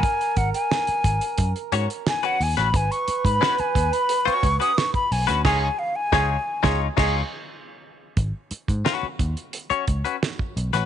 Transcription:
<<
  \new Staff \with { instrumentName = "Flute" } { \time 4/4 \key gis \dorian \tempo 4 = 88 gis''8 fis''16 gis''4. r8. gis''16 fis''16 gis''16 b''16 | gis''16 cis'''8 b''8 gis''8 b''8 cis'''8 dis'''16 cis'''16 b''16 gis''16 b''16 | gis''16 gis''16 eis''16 gis''4 r2 r16 | r1 | }
  \new Staff \with { instrumentName = "Trombone" } { \time 4/4 \key gis \dorian ais'2.~ ais'8 r8 | b'2.~ b'8 r8 | gis'8 r8 gis'8 r16 gis'8 gis'8 r4 r16 | r1 | }
  \new Staff \with { instrumentName = "Clean electric guitar" } { \time 4/4 \key gis \dorian r2 r8 <cis' fis' cis''>16 r8 <cis' fis' b'>16 r16 <cis' fis' b'>16 | r4 <cis' fis' b'>16 r4 <cis' fis' cis''>16 r16 <cis' fis' b'>16 r8. <cis' fis' b'>16 | <dis' eis' cis''>8 r8 <dis' eis' cis''>8 r16 <dis' eis' cis''>8 <dis' eis' cis''>8 r4 r16 | r4 <cis' fis' b'>16 r4 <cis' fis' cis''>16 r16 <cis' fis' b'>16 r8. <cis' fis' b'>16 | }
  \new Staff \with { instrumentName = "Picked electric bass" } { \clef bass \time 4/4 \key gis \dorian r8 gis,,16 r8. gis,,16 r16 fis,16 r16 gis,16 r8. dis,16 a,,16 | gis,,16 r8 gis,16 r8 dis,16 r8. cis,16 r8. b,,16 d,16 | cis,8 r8 cis,8 r16 cis,8 cis,8 r4 r16 | gis,,16 r8 gis,16 r8 dis,16 r8. cis,16 r8. b,,16 a,,16 | }
  \new DrumStaff \with { instrumentName = "Drums" } \drummode { \time 4/4 <hh bd>16 hh16 <hh bd>16 hh16 sn16 hh16 <hh bd>16 hh16 <hh bd>16 hh16 hh16 hh16 sn16 hh16 hho16 <hh sn>16 | <hh bd>16 hh16 hh16 <hh bd>16 sn16 hh16 <hh bd>16 hh16 hh16 hh16 <hh bd>16 hh16 sn16 <hh bd>16 hho16 <hh sn>16 | <cymc bd sn>4 <bd sn>8. <bd sn>16 r16 <cymc bd sn>8. r4 | <hh bd>8 hh16 <hh bd>16 sn8 <hh bd>16 hh16 hh16 hh16 <hh bd>16 hh16 sn16 bd16 hh16 <hh sn>16 | }
>>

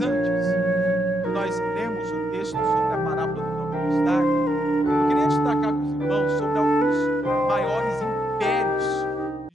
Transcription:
<<
  \new Staff \with { instrumentName = "Flute" } { \time 6/8 \key c \dorian \tempo 4. = 51 des''4. bes'4. | a'8 g'8 a'8 bes'8 c''8 bes'8 | a'4 r8 ces''8 a'8 ces''8 | c''8 bes'8 a'8 g'4. | }
  \new Staff \with { instrumentName = "Harp" } { \time 6/8 \key c \dorian << { <f' bes' des'' ees'' f'' g''>4. <ges' bes' des''>4. | <a' d'' f'' a''>4. <g' c'' e'' g''>4. | <fis' ces'' d'' fis''>4. <g' ces'' d''>4. | <g' c'' ees'' g''>4. <bes' ees'' g'' bes''>4. | } \\ { <bes,, f bes>8 ges8 des'8 ees'8 des'8 ees'8 | c,8 e8 c'8 d'8 e'8 d'8 | d,8 d8 c'8 e'8 d'8 e'8 | c,8 g8 c'8 ees'8 c'8 ees'8 | } >> }
>>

